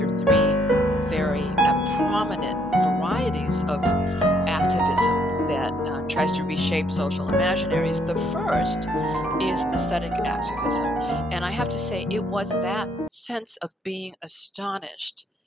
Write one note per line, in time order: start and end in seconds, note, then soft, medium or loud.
0.00 0.26 D#2 medium
0.00 0.14 A#2 medium
0.00 0.32 F#3 medium
0.00 0.31 A#3 medium
0.00 0.32 D#4 medium
0.00 0.29 D#5 loud
0.27 3.80 G#1 medium
0.27 0.70 C#5 loud
0.69 1.44 D#2 medium
0.69 1.59 B4 medium
1.17 1.85 F#3 medium
1.58 2.22 B3 medium
1.58 2.72 G#5 loud
1.99 2.58 D#4 medium
2.38 2.96 B3 soft
2.73 3.32 F#3 medium
2.73 3.84 F#5 loud
3.11 3.69 D#2 soft
3.48 3.84 F#3 soft
3.83 7.29 F#1 medium
3.83 4.21 F5 medium
4.21 4.84 F#2 soft
4.21 4.60 D#5 medium
4.60 5.22 F#3 soft
4.60 4.79 F#5 medium
4.79 4.99 A#5 loud
4.98 5.61 A#3 medium
4.98 6.16 B5 loud
5.39 6.01 D#4 soft
5.78 6.41 A#3 soft
6.16 6.80 F#3 soft
6.16 7.32 A#5 medium
6.57 7.18 F#2 soft
6.96 7.34 F#3 soft
7.28 8.46 G#1 medium
7.33 7.72 C#5 medium
7.72 8.37 E3 soft
7.72 8.52 B4 medium
8.15 8.50 G#3 soft
8.15 8.50 B3 soft
8.52 9.71 A1 medium
8.52 8.88 F#5 medium
8.88 9.03 A5 medium
8.94 9.58 D#3 soft
9.03 9.15 A#5 medium
9.14 9.24 C6 medium
9.24 9.33 D6 medium
9.31 9.70 C4 soft
9.31 9.70 D#4 soft
9.31 9.40 C6 medium
9.40 9.50 A#5 medium
9.49 9.61 A5 medium
9.60 9.73 F#5 medium
9.72 11.05 A#1 soft
9.72 10.11 F5 medium
10.11 10.27 F#5 medium
10.18 10.90 G#3 soft
10.27 10.39 G#5 medium
10.39 10.49 A#5 soft
10.48 10.57 B5 soft
10.57 10.66 D6 medium
10.64 11.06 A#3 soft
10.64 11.07 D4 soft
10.64 10.75 B5 soft
10.75 10.85 A#5 soft
10.84 10.96 G#5 soft
10.96 11.09 F#5 soft
11.09 13.08 D#2 soft
11.09 12.52 F5 medium
11.58 12.33 A#2 soft
12.07 12.80 F#3 soft
12.51 13.08 A#3 soft
12.51 13.08 D#5 medium
12.99 13.08 D#4 soft